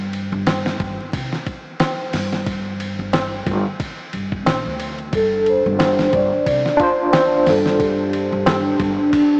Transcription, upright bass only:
0, 0, Header, 1, 2, 480
1, 0, Start_track
1, 0, Tempo, 666667
1, 1775, Time_signature, 4, 2, 24, 8
1, 6762, End_track
2, 0, Start_track
2, 0, Title_t, "Upright bass"
2, 0, Program_c, 0, 32
2, 0, Note_on_c, 0, 43, 80
2, 206, Note_off_c, 0, 43, 0
2, 231, Note_on_c, 0, 31, 92
2, 555, Note_off_c, 0, 31, 0
2, 575, Note_on_c, 0, 31, 101
2, 695, Note_off_c, 0, 31, 0
2, 815, Note_on_c, 0, 36, 81
2, 935, Note_off_c, 0, 36, 0
2, 1535, Note_on_c, 0, 43, 84
2, 2125, Note_off_c, 0, 43, 0
2, 2153, Note_on_c, 0, 31, 90
2, 2476, Note_off_c, 0, 31, 0
2, 2495, Note_on_c, 0, 31, 100
2, 2615, Note_off_c, 0, 31, 0
2, 2977, Note_on_c, 0, 31, 75
2, 3217, Note_off_c, 0, 31, 0
2, 3217, Note_on_c, 0, 34, 97
2, 3336, Note_off_c, 0, 34, 0
2, 3354, Note_on_c, 0, 38, 75
2, 3676, Note_off_c, 0, 38, 0
2, 3693, Note_on_c, 0, 31, 74
2, 4044, Note_off_c, 0, 31, 0
2, 4074, Note_on_c, 0, 31, 92
2, 4396, Note_off_c, 0, 31, 0
2, 4414, Note_on_c, 0, 31, 93
2, 4534, Note_off_c, 0, 31, 0
2, 4654, Note_on_c, 0, 36, 78
2, 4774, Note_off_c, 0, 36, 0
2, 5376, Note_on_c, 0, 43, 80
2, 5965, Note_off_c, 0, 43, 0
2, 5992, Note_on_c, 0, 31, 94
2, 6315, Note_off_c, 0, 31, 0
2, 6332, Note_on_c, 0, 31, 99
2, 6453, Note_off_c, 0, 31, 0
2, 6762, End_track
0, 0, End_of_file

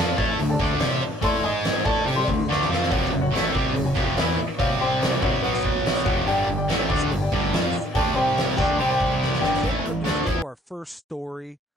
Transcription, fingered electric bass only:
0, 0, Header, 1, 3, 480
1, 0, Start_track
1, 0, Tempo, 420463
1, 1408, Time_signature, 4, 2, 24, 8
1, 11898, End_track
2, 0, Start_track
2, 0, Title_t, "Fingered electric bass"
2, 0, Program_c, 0, 33
2, 0, Note_on_c, 0, 41, 96
2, 180, Note_off_c, 0, 41, 0
2, 208, Note_on_c, 0, 45, 103
2, 426, Note_off_c, 0, 45, 0
2, 433, Note_on_c, 0, 38, 75
2, 663, Note_off_c, 0, 38, 0
2, 683, Note_on_c, 0, 38, 91
2, 908, Note_off_c, 0, 38, 0
2, 921, Note_on_c, 0, 48, 88
2, 1147, Note_off_c, 0, 48, 0
2, 1395, Note_on_c, 0, 45, 84
2, 1624, Note_off_c, 0, 45, 0
2, 1645, Note_on_c, 0, 44, 84
2, 2091, Note_off_c, 0, 44, 0
2, 2120, Note_on_c, 0, 45, 94
2, 2346, Note_off_c, 0, 45, 0
2, 2357, Note_on_c, 0, 48, 84
2, 2584, Note_off_c, 0, 48, 0
2, 2598, Note_on_c, 0, 38, 73
2, 2824, Note_off_c, 0, 38, 0
2, 2831, Note_on_c, 0, 38, 77
2, 3060, Note_off_c, 0, 38, 0
2, 3074, Note_on_c, 0, 41, 88
2, 3301, Note_off_c, 0, 41, 0
2, 3328, Note_on_c, 0, 29, 89
2, 3544, Note_off_c, 0, 29, 0
2, 3551, Note_on_c, 0, 29, 67
2, 3780, Note_off_c, 0, 29, 0
2, 3790, Note_on_c, 0, 33, 94
2, 4019, Note_off_c, 0, 33, 0
2, 4046, Note_on_c, 0, 36, 87
2, 4267, Note_off_c, 0, 36, 0
2, 4273, Note_on_c, 0, 29, 74
2, 4500, Note_off_c, 0, 29, 0
2, 4525, Note_on_c, 0, 29, 87
2, 4747, Note_off_c, 0, 29, 0
2, 4758, Note_on_c, 0, 40, 88
2, 4983, Note_off_c, 0, 40, 0
2, 5246, Note_on_c, 0, 36, 82
2, 5463, Note_off_c, 0, 36, 0
2, 5470, Note_on_c, 0, 36, 79
2, 5921, Note_off_c, 0, 36, 0
2, 5963, Note_on_c, 0, 36, 87
2, 6179, Note_off_c, 0, 36, 0
2, 6186, Note_on_c, 0, 35, 90
2, 6867, Note_off_c, 0, 35, 0
2, 6915, Note_on_c, 0, 29, 83
2, 7140, Note_off_c, 0, 29, 0
2, 7149, Note_on_c, 0, 31, 88
2, 7377, Note_off_c, 0, 31, 0
2, 7387, Note_on_c, 0, 31, 79
2, 7616, Note_off_c, 0, 31, 0
2, 7624, Note_on_c, 0, 33, 91
2, 7854, Note_off_c, 0, 33, 0
2, 7874, Note_on_c, 0, 38, 100
2, 8096, Note_off_c, 0, 38, 0
2, 8103, Note_on_c, 0, 31, 74
2, 8334, Note_off_c, 0, 31, 0
2, 8358, Note_on_c, 0, 31, 91
2, 8575, Note_off_c, 0, 31, 0
2, 8582, Note_on_c, 0, 41, 85
2, 8813, Note_off_c, 0, 41, 0
2, 9076, Note_on_c, 0, 38, 87
2, 9301, Note_off_c, 0, 38, 0
2, 9313, Note_on_c, 0, 36, 85
2, 9763, Note_off_c, 0, 36, 0
2, 9797, Note_on_c, 0, 38, 94
2, 10022, Note_off_c, 0, 38, 0
2, 10029, Note_on_c, 0, 36, 87
2, 10711, Note_off_c, 0, 36, 0
2, 10749, Note_on_c, 0, 31, 81
2, 10979, Note_off_c, 0, 31, 0
2, 10996, Note_on_c, 0, 33, 82
2, 11212, Note_off_c, 0, 33, 0
2, 11218, Note_on_c, 0, 33, 62
2, 11454, Note_off_c, 0, 33, 0
2, 11462, Note_on_c, 0, 38, 76
2, 11697, Note_off_c, 0, 38, 0
2, 11721, Note_on_c, 0, 40, 79
2, 11898, Note_off_c, 0, 40, 0
2, 11898, End_track
3, 0, Start_track
3, 0, Title_t, "Muted fingered electric bass strokes"
3, 1168, Note_on_c, 9, 29, 34
3, 1282, Note_off_c, 9, 29, 0
3, 4988, Note_on_c, 9, 29, 36
3, 5102, Note_off_c, 9, 29, 0
3, 8831, Note_on_c, 9, 29, 36
3, 8945, Note_off_c, 9, 29, 0
3, 11898, End_track
0, 0, End_of_file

